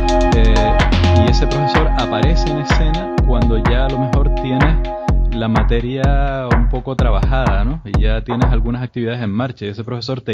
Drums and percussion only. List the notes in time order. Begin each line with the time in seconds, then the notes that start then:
0.09 open hi-hat
0.21 closed hi-hat
0.32 kick, closed hi-hat
0.45 closed hi-hat
0.56 cross-stick, open hi-hat
0.80 kick, clap, closed hi-hat
0.92 snare, closed hi-hat
1.04 snare, open hi-hat
1.16 closed hi-hat
1.28 kick
1.51 open hi-hat
1.75 kick, clap
1.99 open hi-hat
2.23 kick
2.47 open hi-hat
2.70 kick, clap
2.94 open hi-hat
3.18 kick
3.42 kick, open hi-hat
3.66 kick, clap
3.89 open hi-hat
4.13 kick
4.37 open hi-hat
4.61 kick, clap
4.85 open hi-hat
5.08 kick
5.32 open hi-hat
5.56 kick, clap
5.80 open hi-hat
6.04 kick
6.28 open hi-hat
6.51 kick, clap
6.75 open hi-hat
6.99 kick
7.23 kick, open hi-hat
7.47 kick, clap
7.70 open hi-hat
7.94 kick
8.18 open hi-hat
8.31 clap
8.42 kick, clap
8.66 open hi-hat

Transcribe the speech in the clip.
eh, y ese profesor aparece en escena cuando ya a lo mejor tienes la materia un poco trabajada, ¿no? Y ya tienes algunas actividades en marcha y ese profesor te